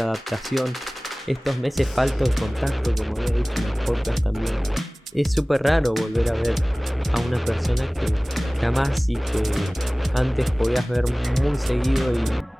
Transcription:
0.15 snare medium
0.27 snare medium
0.33 snare medium
0.37 snare medium
0.45 snare medium
0.45 closed hi-hat medium
0.47 snare soft
0.53 snare soft
0.57 kick loud
0.57 snare loud
0.57 closed hi-hat medium
0.66 snare medium
0.75 snare loud
0.81 snare medium
0.87 snare loud
0.87 closed hi-hat soft
0.96 snare medium
1.05 snare loud
1.05 closed hi-hat medium
1.11 snare loud
1.17 snare medium
1.35 high tom medium
1.47 snare medium
1.65 mid tom medium
1.77 2.23 A1 medium
1.77 kick loud
1.77 closed hi-hat medium
1.77 crash loud
1.77 shaker soft
1.83 closed hi-hat soft
1.95 cross-stick medium
1.95 shaker soft
2.08 closed hi-hat soft
2.08 shaker medium
2.25 2.36 A1 loud
2.25 kick medium
2.25 closed hi-hat medium
2.31 shaker soft
2.37 2.95 C2 loud
2.37 snare loud
2.37 closed hi-hat medium
2.37 shaker soft
2.55 shaker soft
2.67 cross-stick soft
2.67 closed hi-hat soft
2.67 shaker medium
2.85 kick loud
2.85 closed hi-hat medium
2.85 shaker soft
2.97 3.12 D2 loud
2.97 closed hi-hat medium
2.97 shaker soft
3.16 4.03 A1 medium
3.16 shaker soft
3.27 kick loud
3.27 shaker medium
3.45 closed hi-hat medium
3.45 shaker soft
3.57 snare loud
3.57 closed hi-hat medium
3.57 shaker soft
3.75 shaker soft
3.87 shaker medium
4.05 4.15 A1 loud
4.05 closed hi-hat medium
4.05 shaker soft
4.17 kick loud
4.17 closed hi-hat medium
4.17 shaker soft
4.35 4.75 G1 loud
4.35 cross-stick medium
4.35 shaker soft
4.47 closed hi-hat soft
4.47 shaker medium
4.65 closed hi-hat medium
4.65 shaker soft
4.77 snare loud
4.77 closed hi-hat medium
4.77 shaker soft
4.95 shaker soft
5.07 closed hi-hat soft
5.07 shaker medium
5.25 kick loud
5.25 closed hi-hat medium
5.25 shaker soft
5.37 closed hi-hat medium
5.37 shaker soft
5.55 shaker soft
5.67 5.82 G1 loud
5.67 kick loud
5.67 shaker medium
5.85 closed hi-hat medium
5.85 shaker soft
5.97 snare loud
5.97 closed hi-hat medium
5.97 shaker soft
6.15 6.42 D2 loud
6.15 kick medium
6.15 shaker soft
6.27 shaker medium
6.45 6.55 B1 loud
6.45 closed hi-hat medium
6.45 shaker soft
6.57 7.02 C2 medium
6.57 kick loud
6.57 closed hi-hat medium
6.57 shaker soft
6.75 cross-stick medium
6.75 shaker soft
6.87 closed hi-hat soft
6.87 shaker medium
7.05 7.15 C2 loud
7.05 kick medium
7.05 closed hi-hat medium
7.05 shaker soft
7.17 7.75 E2 loud
7.17 snare loud
7.17 closed hi-hat medium
7.17 shaker soft
7.35 shaker soft
7.47 cross-stick soft
7.47 closed hi-hat soft
7.47 shaker medium
7.65 kick loud
7.65 closed hi-hat medium
7.65 shaker soft
7.77 7.92 E2 loud
7.77 closed hi-hat medium
7.77 shaker soft
7.95 8.82 C2 loud
7.95 shaker soft
8.07 kick loud
8.07 shaker medium
8.25 shaker soft
8.31 closed hi-hat medium
8.37 snare loud
8.37 closed hi-hat medium
8.37 shaker soft
8.55 shaker soft
8.76 shaker medium
8.85 8.95 C2 loud
8.85 closed hi-hat medium
8.85 shaker soft
8.97 kick loud
8.97 closed hi-hat medium
8.97 shaker soft
9.15 9.55 B1 loud
9.15 cross-stick medium
9.15 shaker soft
9.27 closed hi-hat soft
9.27 shaker soft
9.33 shaker soft
9.37 shaker soft
9.45 closed hi-hat medium
9.45 shaker medium
9.47 shaker medium
9.53 snare loud
9.53 closed hi-hat soft
9.53 shaker medium
9.57 9.72 F#2 loud
9.66 closed hi-hat soft
9.75 10.62 B1 loud
9.75 closed hi-hat soft
9.75 shaker soft
9.81 closed hi-hat medium
9.87 closed hi-hat soft
9.87 shaker medium
10.05 kick loud
10.05 closed hi-hat medium
10.05 shaker soft
10.17 closed hi-hat medium
10.17 shaker soft
10.41 shaker soft
10.46 kick loud
10.46 shaker medium
10.64 10.75 B1 loud
10.64 closed hi-hat medium
10.64 shaker soft
10.76 snare loud
10.76 closed hi-hat medium
10.76 shaker soft
10.94 kick medium
10.94 shaker soft
11.06 11.35 B1 loud
11.06 shaker medium
11.25 closed hi-hat medium
11.25 shaker soft
11.36 11.82 A1 medium
11.36 kick loud
11.36 closed hi-hat medium
11.36 shaker soft
11.54 cross-stick medium
11.54 shaker soft
11.66 closed hi-hat soft
11.66 shaker medium
11.84 11.95 A1 medium
11.84 kick medium
11.84 closed hi-hat medium
11.84 shaker soft
11.96 12.40 C2 medium
11.96 snare loud
11.96 closed hi-hat medium
11.96 shaker soft
12.14 shaker soft
12.26 cross-stick soft
12.26 closed hi-hat soft
12.26 shaker medium

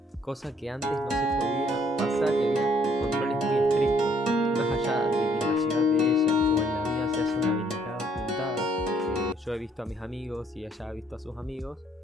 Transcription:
0.82 3.11 C#3 medium
1.10 2.55 C#4 soft
1.41 2.26 F4 soft
1.68 3.19 B4 soft
1.99 3.41 G#3 medium
2.26 2.84 F4 soft
2.56 3.41 C#4 soft
2.84 3.70 F4 soft
3.12 5.42 C#3 medium
3.41 4.83 G#3 soft
3.71 4.54 F4 medium
3.99 6.28 A#4 medium
4.26 5.40 A#3 soft
4.55 5.11 F4 medium
4.84 5.48 G#3 medium
5.12 5.48 F4 soft
5.41 7.49 D#3 medium
5.70 6.56 D#4 medium
5.99 6.85 F#4 medium
6.28 8.57 A#4 medium
6.57 7.12 D#4 medium
6.85 8.28 F#4 soft
7.14 7.49 D#4 medium
7.42 7.69 F#3 medium
7.71 9.32 F#3 medium
8.00 9.32 C#4 soft
8.28 9.14 F#4 medium
8.57 9.32 A#4 medium
8.86 9.32 G#3 soft
9.16 9.32 F#4 soft

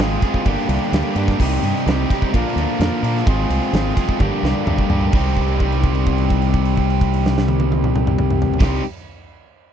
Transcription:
0.00 0.16 G#1 loud
0.00 0.21 G#3 loud
0.00 0.23 G#3 medium
0.00 0.22 C4 loud
0.00 0.22 C4 medium
0.00 0.22 F4 loud
0.00 0.21 F4 medium
0.00 0.22 G#4 loud
0.00 0.20 G#4 medium
0.00 snare loud
0.21 0.45 G#3 medium
0.21 0.45 C4 medium
0.21 0.44 F4 loud
0.21 0.44 G#4 loud
0.21 kick loud
0.21 snare soft
0.21 ride medium
0.34 kick medium
0.45 0.55 G1 medium
0.45 1.15 G2 loud
0.45 1.15 D3 loud
0.45 0.90 G3 loud
0.45 0.70 A#3 loud
0.45 0.68 D4 loud
0.45 0.67 G4 loud
0.45 kick loud
0.45 ride loud
0.68 0.78 C2 loud
0.68 0.92 A#3 medium
0.68 0.93 D4 medium
0.68 0.94 G4 medium
0.68 ride medium
0.91 1.01 D2 loud
0.91 1.17 G3 medium
0.91 1.16 A#3 medium
0.91 1.15 D4 medium
0.91 1.14 G4 medium
0.91 snare loud
0.91 ride loud
1.15 1.34 G2 medium
1.15 1.39 G3 medium
1.15 1.39 A#3 medium
1.15 1.38 D4 medium
1.15 1.38 G4 medium
1.15 ride medium
1.20 1.40 G2 medium
1.20 1.38 D3 medium
1.28 kick medium
1.28 snare soft
1.39 1.58 C2 loud
1.39 1.86 C3 loud
1.39 1.84 G3 loud
1.39 1.64 C4 medium
1.39 1.63 D#4 loud
1.39 1.61 G4 loud
1.39 kick loud
1.39 crash loud
1.62 1.72 G2 loud
1.62 1.86 C4 medium
1.62 1.87 D#4 medium
1.62 1.88 G4 medium
1.62 ride medium
1.86 2.04 C2 loud
1.86 2.10 G3 medium
1.86 2.10 C4 medium
1.86 2.09 D#4 medium
1.86 2.08 G4 medium
1.86 snare loud
1.86 ride loud
2.10 2.33 C3 medium
2.10 2.33 G3 medium
2.10 2.33 C4 medium
2.10 2.32 D#4 medium
2.10 2.32 G4 loud
2.10 kick medium
2.10 snare soft
2.10 ride medium
2.22 kick medium
2.33 2.43 A#1 loud
2.33 3.02 A#2 medium
2.33 3.03 D3 loud
2.33 3.03 F3 medium
2.33 2.78 A#3 medium
2.33 2.58 D4 loud
2.33 2.57 F4 loud
2.33 2.55 A#4 loud
2.33 kick loud
2.33 ride loud
2.56 2.65 D2 loud
2.56 2.79 D4 medium
2.56 2.80 F4 medium
2.56 2.81 A#4 medium
2.56 ride medium
2.79 2.89 F2 loud
2.79 3.05 A#3 medium
2.79 3.04 D4 medium
2.79 3.03 F4 medium
2.79 3.02 A#4 loud
2.79 snare loud
2.79 ride loud
3.03 3.21 A#2 medium
3.03 3.27 A#2 medium
3.03 3.27 D3 medium
3.03 3.26 F3 medium
3.03 3.25 A#3 medium
3.03 3.26 D4 medium
3.03 3.26 F4 medium
3.03 3.25 A#4 medium
3.03 ride medium
3.17 snare soft
3.26 3.45 G#1 loud
3.26 3.71 G#3 medium
3.26 3.51 C4 loud
3.26 3.50 F4 loud
3.26 3.48 C5 loud
3.26 kick loud
3.26 ride loud
3.30 3.94 G#4 loud
3.49 3.59 C2 medium
3.49 3.72 C4 medium
3.49 3.73 F4 medium
3.49 3.74 C5 medium
3.49 ride medium
3.72 3.91 G#1 loud
3.72 3.98 G#3 medium
3.72 3.97 C4 medium
3.72 3.96 F4 medium
3.72 3.95 C5 medium
3.72 snare loud
3.72 ride loud
3.95 4.19 G#3 medium
3.95 4.20 C4 medium
3.95 4.19 F4 medium
3.95 4.18 G#4 medium
3.95 4.18 C5 loud
3.95 kick loud
3.95 snare soft
3.95 ride medium
4.09 kick medium
4.19 4.29 G1 loud
4.19 4.89 G2 medium
4.19 4.89 D3 loud
4.19 4.64 G3 medium
4.19 4.90 A#3 loud
4.19 4.44 D4 loud
4.19 4.43 G4 loud
4.19 4.41 A#4 loud
4.19 kick loud
4.19 high tom medium
4.43 4.52 C2 loud
4.43 4.65 D4 medium
4.43 4.66 G4 medium
4.43 4.67 A#4 medium
4.43 snare medium
4.65 4.76 D2 loud
4.65 4.91 G3 medium
4.65 4.90 D4 medium
4.65 4.89 G4 medium
4.65 4.88 A#4 medium
4.65 mid tom medium
4.78 kick medium
4.89 5.08 G2 medium
4.89 5.12 D3 medium
4.89 5.11 G3 medium
4.89 5.13 A#3 medium
4.89 5.13 D4 medium
4.89 5.12 G4 medium
4.89 5.12 A#4 medium
4.89 floor tom loud
4.94 5.14 G2 medium
5.01 floor tom medium
5.12 8.50 C2 loud
5.12 8.58 C3 loud
5.12 8.60 D#3 loud
5.12 8.59 G3 loud
5.12 8.61 C4 loud
5.12 kick loud
5.12 crash medium
5.16 8.62 D#4 loud
5.16 8.63 G4 loud
5.36 kick medium
5.36 crash medium
5.48 crash soft
5.60 kick medium
5.60 crash soft
5.72 crash soft
5.83 kick medium
5.83 crash medium
5.95 crash soft
6.06 kick medium
6.06 crash medium
6.18 crash soft
6.30 kick medium
6.30 crash medium
6.42 crash medium
6.54 kick medium
6.54 crash soft
6.65 crash medium
6.77 kick medium
6.77 crash medium
6.90 crash medium
7.01 kick medium
7.01 crash medium
7.14 crash medium
7.26 snare medium
7.38 snare loud
7.48 high tom loud
7.60 high tom loud
7.72 high tom loud
7.84 mid tom medium
7.96 mid tom loud
8.07 mid tom loud
8.19 mid tom loud
8.30 mid tom loud
8.42 floor tom loud
8.54 floor tom loud
8.58 8.80 C2 loud
8.58 8.80 C3 loud
8.58 8.81 D#3 medium
8.58 8.81 G3 loud
8.58 8.81 C4 loud
8.58 8.82 D#4 loud
8.58 kick loud
8.58 snare loud
8.58 crash loud
8.64 8.83 G4 loud

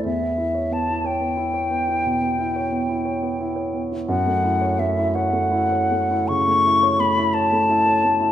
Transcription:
0.04 2.02 E2 soft
0.04 0.74 E5 medium
0.21 0.48 B3 soft
0.38 0.65 E4 soft
0.54 0.81 C#5 soft
0.71 0.98 B3 soft
0.71 1.08 A5 medium
0.89 1.15 E4 soft
1.04 1.31 C#5 soft
1.04 3.83 G5 medium
1.21 1.48 B3 soft
1.37 1.65 E4 soft
1.54 1.82 C#5 soft
1.70 1.98 B3 soft
1.88 2.16 E4 soft
2.06 2.33 B2 soft
2.21 2.49 B3 soft
2.39 2.66 E4 soft
2.56 2.83 C#5 soft
2.72 2.99 B3 soft
2.89 3.16 E4 soft
3.05 3.33 C#5 soft
3.22 3.50 B3 soft
3.40 3.67 E4 soft
3.56 3.84 C#5 soft
3.73 4.02 B3 soft
3.92 4.09 E4 soft
4.09 6.25 F#2 medium
4.09 4.81 F#5 medium
4.26 4.54 A3 soft
4.43 4.72 E4 soft
4.61 4.90 C#5 soft
4.79 5.08 A3 soft
4.79 5.16 E5 medium
4.97 5.26 E4 soft
5.15 5.45 C#5 soft
5.15 6.30 F#5 medium
5.32 5.63 A3 soft
5.51 5.83 E4 soft
5.72 6.03 C#5 soft
5.91 6.22 A3 soft
6.11 6.41 E4 soft
6.28 6.59 C#3 soft
6.28 7.02 C#6 medium
6.48 6.76 A3 soft
6.66 6.94 E4 soft
6.83 7.10 C#5 soft
6.99 7.27 A3 soft
6.99 7.35 B5 medium
7.17 7.45 E4 soft
7.34 7.62 C#5 soft
7.34 8.31 A5 medium
7.52 7.80 A3 soft
7.69 7.97 E4 soft
7.86 8.13 C#5 soft
8.04 8.31 A3 soft
8.20 8.31 E4 soft

